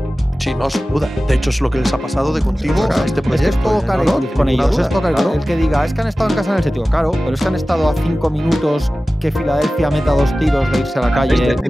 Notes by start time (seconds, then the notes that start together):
Already playing: G#1 C5
0.05 muted clean electric guitar stroke
0.18 F1, muted clean electric guitar stroke, kick, closed hi-hat
0.33 muted clean electric guitar stroke
0.46 F1 D#4 G4 G#4 C5, closed hi-hat
0.61 muted clean electric guitar stroke
0.73 D#4 G4 G#4 C5, snare, clap, closed hi-hat
0.89 G#1, muted clean electric guitar stroke
1.01 G1 G#3 D#4 F4 C5, open hi-hat
1.16 F1 D#4 G4 G#4 C5, muted clean electric guitar stroke, kick
1.29 A#1 G#3 C#4 F4 C5, kick, closed hi-hat
1.44 muted clean electric guitar stroke
1.57 muted clean electric guitar stroke, closed hi-hat
1.72 G#1 G#3 C#4 F4 C5
1.85 C#4 F4 G#4 C5, muted clean electric guitar stroke, snare, clap, closed hi-hat
2.00 G#3 C#4 F4 C5
2.13 A#1, muted clean electric guitar stroke, closed hi-hat
2.28 muted clean electric guitar stroke
2.41 C#2, muted clean electric guitar stroke, kick, closed hi-hat
2.55 muted clean electric guitar stroke
2.68 A#1 G#3 C#4 F4 G#4 A#4 C5, kick, closed hi-hat
2.83 muted clean electric guitar stroke
2.96 G#1 C#4 F4 G#4 C5, snare, clap, closed hi-hat
3.11 muted clean electric guitar stroke
3.24 F1 G#3 C#4 F4 C5, closed hi-hat
3.38 C#4 F4 G#4 C5, muted clean electric guitar stroke, kick
3.51 A#1 G#3 C#4 F4 C#5, kick, closed hi-hat
3.66 muted clean electric guitar stroke
3.79 A#1, muted clean electric guitar stroke, closed hi-hat
3.94 G#3 C#4 F4 C#5
4.07 C#4 F4 G#4 C5, muted clean electric guitar stroke, snare, clap, closed hi-hat
4.22 G#3 C#4 F4 C5
4.35 C#2, muted clean electric guitar stroke, kick, closed hi-hat
4.50 muted clean electric guitar stroke
4.63 A#1, muted clean electric guitar stroke, kick, closed hi-hat
4.78 muted clean electric guitar stroke
4.90 A#1 G#3 C#4 F4 G#4 C5, closed hi-hat
5.05 G#3 C#4 F4 C5
5.18 C#4 F4 G#4 D#5, snare, clap, closed hi-hat
5.33 C#2, muted clean electric guitar stroke
5.46 C#2 G#3 C#4 F4 C5, closed hi-hat
5.61 D#2 C#4 F4 G#4 C5, muted clean electric guitar stroke, kick
5.74 G#1 C4 F4 G#4 C5, kick, closed hi-hat
5.89 muted clean electric guitar stroke
6.02 muted clean electric guitar stroke, closed hi-hat
6.17 F1 C4 F4 G#4 C5
6.29 D#4 F4 A#4 C5, snare, clap, closed hi-hat
6.44 C4 F4 G#4 C5
6.57 G#1, muted clean electric guitar stroke, closed hi-hat
6.72 muted clean electric guitar stroke
6.85 A#1, muted clean electric guitar stroke, kick, closed hi-hat
7.00 muted clean electric guitar stroke
7.13 G#1 C4 D#4 F4 G#4 A#4 C5, kick, closed hi-hat
7.28 muted clean electric guitar stroke
7.40 F1 D#4 F4 A#4 C5, snare, clap, closed hi-hat
7.56 muted clean electric guitar stroke
7.69 D#2 C4 F4 G#4 C5, closed hi-hat
7.83 D#4 F4 A#4 C5, muted clean electric guitar stroke, kick
7.96 G#1 C4 F4 G#4 D#5, kick, closed hi-hat
8.11 muted clean electric guitar stroke
8.24 G#1, muted clean electric guitar stroke, closed hi-hat
8.39 C4 F4 G#4 D#5
8.52 D#4 F4 A#4 B4, muted clean electric guitar stroke, snare, clap, closed hi-hat
8.59 C5
8.66 C4 F4 G#4 C5
8.80 A#1, muted clean electric guitar stroke, kick, closed hi-hat
8.94 muted clean electric guitar stroke
9.07 G#1, muted clean electric guitar stroke, kick, closed hi-hat
9.22 muted clean electric guitar stroke
9.35 G#1 D#4 F4 A#4 C5, closed hi-hat
9.50 muted clean electric guitar stroke
9.62 D#4 F4 A#4 C5, muted clean electric guitar stroke, snare, clap, closed hi-hat
9.78 A#1, muted clean electric guitar stroke
9.91 G1 C4 F4 G#4 C5 D#5, open hi-hat
10.05 F1 D#4 F4 A#4 C5, muted clean electric guitar stroke, kick
10.18 A#1 A#3 C#4 F4 G4 C5 G5, kick, closed hi-hat
10.33 muted clean electric guitar stroke
10.46 F5, muted clean electric guitar stroke, kick, closed hi-hat
10.61 G1 A#3 C#4 G4 C5
10.74 C#4 F4 G4 C5, snare, clap, closed hi-hat
10.89 muted clean electric guitar stroke
11.02 A#1 A#3 C#4 G4 C5 F5, kick, closed hi-hat
11.17 muted clean electric guitar stroke
11.29 C#2 A#3 C#4 F4 G4 C5 D#5, kick, closed hi-hat
11.44 muted clean electric guitar stroke, closed hi-hat
11.57 A#1, muted clean electric guitar stroke, closed hi-hat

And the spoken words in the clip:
Sí, no, sin duda. De hecho, es lo que les ha pasado de continuo Claro. a este Es proyecto. que es todo ¿eh? cara No, cruz con ellos. es todo claro. El que diga, es que han estado en casa en el séptimo, claro, pero es que han estado a cinco minutos que Filadelfia meta dos tiros de irse a la tres calle décimas.